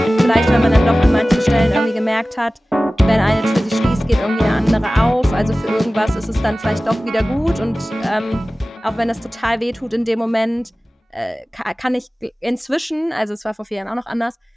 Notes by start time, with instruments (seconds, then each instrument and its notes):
Already playing: alto saxophone A4
0.05 clean electric guitar A3, muted overdriven electric guitar stroke
0.18 clean electric guitar B3, alto saxophone A4, muted overdriven electric guitar stroke, snare, clap, closed hi-hat, high conga
0.34 slap bass D#2, overdriven electric guitar D#4 A4 C#5 F#5, baritone saxophone D#4
0.46 slap bass C#2, clav A3 C#4 D#4 F#4, alto saxophone B4, muted overdriven electric guitar stroke, muted clean electric guitar stroke, open hi-hat, high conga
0.63 slap bass D#2, clean electric guitar C#4, alto saxophone B4, muted overdriven electric guitar stroke
0.74 slap bass E2, clav F#3 C#4 D4 F#4, overdriven electric guitar C#4 G4 C5 F5, clean electric guitar D4, kick, closed hi-hat, muted conga
0.81 clav G#3
0.85 overdriven electric guitar D4 G#4 C#5 F#5
0.91 muted clean electric guitar stroke
1.03 slap bass E2, clean electric guitar C#4, kick, open hi-hat, muted conga
1.18 muted overdriven electric guitar stroke, closed hi-hat
1.30 muted overdriven electric guitar stroke, muted slap bass stroke, snare, clap, closed hi-hat, high conga
1.47 slap bass C#2, clean electric guitar C#4, overdriven electric guitar D4 G#4 C#5 F#5
1.59 muted clean electric guitar stroke, muted overdriven electric guitar stroke, open hi-hat, low conga
1.75 clean electric guitar D4, baritone saxophone D4, muted overdriven electric guitar stroke
2.72 clav G#3 C#4 D4 F#4
2.99 slap bass F#1, clean electric guitar F#3, clav A3 C#4 E4 G#4, overdriven electric guitar A3 E4 G#4 C#5, kick, closed hi-hat, muted conga
3.16 muted overdriven electric guitar stroke
3.27 baritone saxophone E4, muted clean electric guitar stroke, muted overdriven electric guitar stroke, open hi-hat, muted conga
3.44 clean electric guitar A3, overdriven electric guitar A3 E4 G#4 C#5, baritone saxophone C#4
3.55 muted clean electric guitar stroke, muted overdriven electric guitar stroke, snare, clap, closed hi-hat, high conga
3.72 clean electric guitar A3, overdriven electric guitar A3 E4 G#4 C#5
3.83 slap bass E1, clean electric guitar F#3, baritone saxophone E4, muted overdriven electric guitar stroke, open hi-hat
4.00 muted overdriven electric guitar stroke, closed hi-hat
4.12 overdriven electric guitar A3 E4 G#4 C#5, kick, closed hi-hat, muted conga
4.28 baritone saxophone F#4, muted overdriven electric guitar stroke
4.39 slap bass B1, clean electric guitar E3, clav A3 C#4 E4 G#4, overdriven electric guitar A3 E4 G#4 D#5, baritone saxophone F#4, open hi-hat, muted conga
4.57 muted overdriven electric guitar stroke
4.68 slap bass A1, muted overdriven electric guitar stroke, snare, clap, closed hi-hat, high conga
4.84 baritone saxophone C#4, closed hi-hat
4.95 slap bass E1, clean electric guitar E3, overdriven electric guitar A3 E4 G#4 D#5, kick, closed hi-hat, high conga
5.12 muted overdriven electric guitar stroke
5.23 slap bass F#1, clean electric guitar F#3, clav A3 C#4 E4 G#4, overdriven electric guitar A3 E4 G#4 C#5, kick, closed hi-hat, muted conga
5.39 muted overdriven electric guitar stroke
5.52 baritone saxophone E4, muted overdriven electric guitar stroke, muted clean electric guitar stroke, open hi-hat
5.67 clean electric guitar A3, overdriven electric guitar A3 E4 G#4 C#5, baritone saxophone C#4
5.79 muted overdriven electric guitar stroke, muted clean electric guitar stroke, snare, clap, closed hi-hat, high conga
5.95 overdriven electric guitar A3 E4 G#4 C#5, clean electric guitar A3
6.07 slap bass A1, clean electric guitar F#3, baritone saxophone E4, muted overdriven electric guitar stroke, kick, open hi-hat, low conga
6.23 muted overdriven electric guitar stroke, closed hi-hat
6.35 slap bass C#2, overdriven electric guitar A3 E4 G#4 C#5, kick, closed hi-hat, muted conga
6.52 baritone saxophone F#4, muted overdriven electric guitar stroke
6.64 slap bass F#2, clean electric guitar E3, clav A3 C#4 E4 G#4, overdriven electric guitar A3 E4 G#4 D#5, baritone saxophone F#4, open hi-hat, muted conga
6.80 muted overdriven electric guitar stroke
6.91 muted overdriven electric guitar stroke, snare, clap, closed hi-hat, high conga
7.07 baritone saxophone C#4
7.19 slap bass F#1, clean electric guitar F#3, overdriven electric guitar A3 E4 G#4 D#5, kick, closed hi-hat, high conga
7.36 slap bass E1, muted overdriven electric guitar stroke
7.47 slap bass F#1, clean electric guitar F#3, clav A3 C#4 E4 G#4, overdriven electric guitar A3 E4 G#4 C#5, kick, closed hi-hat, muted conga
7.64 muted overdriven electric guitar stroke
7.75 baritone saxophone E4, muted overdriven electric guitar stroke, muted clean electric guitar stroke, open hi-hat, muted conga
7.91 clean electric guitar A3, overdriven electric guitar A3 E4 G#4 C#5, baritone saxophone C#4
8.03 muted clean electric guitar stroke, muted overdriven electric guitar stroke, snare, clap, closed hi-hat, high conga
8.20 clean electric guitar A3, overdriven electric guitar A3 E4 G#4 C#5
8.31 slap bass E1, clean electric guitar F#3, baritone saxophone E4, muted overdriven electric guitar stroke, open hi-hat
8.49 muted overdriven electric guitar stroke
8.60 overdriven electric guitar A3 E4 G#4 C#5, kick, closed hi-hat, muted conga
8.76 baritone saxophone F#4, muted overdriven electric guitar stroke
8.88 slap bass B1, clean electric guitar E3, clav A3 C#4 E4 G#4, overdriven electric guitar A3 E4 G#4 D#5, baritone saxophone F#4, open hi-hat, muted conga
9.05 muted overdriven electric guitar stroke
9.16 slap bass A1, overdriven electric guitar A3 E4 G#4 C#5, snare, clap, closed hi-hat, high conga
9.32 baritone saxophone C#4, muted overdriven electric guitar stroke, closed hi-hat
9.44 slap bass E1, clean electric guitar E3, overdriven electric guitar A3 E4 G#4 D#5, kick, closed hi-hat, high conga
9.62 muted overdriven electric guitar stroke
9.72 slap bass F#1, clean electric guitar F#3, clav A3 C#4 E4 G4, overdriven electric guitar A3 E4 G#4 C#5, kick, closed hi-hat, muted conga
9.80 clav G#4
9.90 muted overdriven electric guitar stroke
10.00 baritone saxophone E4, muted overdriven electric guitar stroke, muted clean electric guitar stroke, open hi-hat
10.17 clean electric guitar F#3, overdriven electric guitar A3 E4 G#4 C#5, baritone saxophone C#4
10.28 muted overdriven electric guitar stroke, muted clean electric guitar stroke, snare, clap, closed hi-hat, high conga
10.44 clean electric guitar E3, overdriven electric guitar A3 E4 G#4 C#5
10.57 slap bass A1, clean electric guitar F#3, baritone saxophone E4, muted overdriven electric guitar stroke, kick, open hi-hat, low conga
10.73 muted overdriven electric guitar stroke
10.85 slap bass C#2, overdriven electric guitar A3 E4 G#4 C#5, kick, closed hi-hat, muted conga
11.01 baritone saxophone F#4, muted overdriven electric guitar stroke
11.13 slap bass F#2, clav A3 C#4 E4 G#4, overdriven electric guitar A3 E4 G#4 D#5, clean electric guitar B3, baritone saxophone F#4, open hi-hat, muted conga, low conga
11.29 muted overdriven electric guitar stroke
11.41 muted overdriven electric guitar stroke, high conga
11.57 baritone saxophone C#4, snare
11.69 slap bass F#1, overdriven electric guitar A3 E4 G#4 D#5, clean electric guitar A3, snare, high conga
11.85 slap bass E1, muted overdriven electric guitar stroke, snare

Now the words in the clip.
Vielleicht, weil man dann doch an manchen Stellen irgendwie gemerkt hat, wenn eine Tür sich schließt, geht irgendwie eine andere auf. Also für irgendwas ist es dann vielleicht doch wieder gut. Und ähm, auch wenn das total wehtut in dem Moment, äh, kann ich inzwischen, also es war vor vier Jahren auch noch anders,